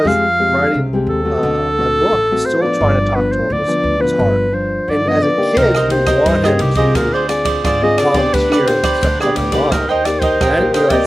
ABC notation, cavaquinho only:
X:1
M:4/4
L:1/16
Q:1/4=87
K:Gphr
V:1 name="Cavaquinho"
z16 | z16 | [EBce] [Bce] z [Bce] [EBce] [Bce]2 [Bce] [FAcd] [Acd] z [Acd] [FAcd]2 [FAcd] [Acd] | [DG=Bd] [GBd] z [GBd] [DGBd] [GBd]2 [GBd] [G_Beg] [Beg] z [Beg] [GBeg]2 [GBeg] [Beg] |]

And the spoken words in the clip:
was writing uh, my book, still trying to talk to him was was hard. And as a kid, you want him to volunteer stuff about my mom, and I didn't realize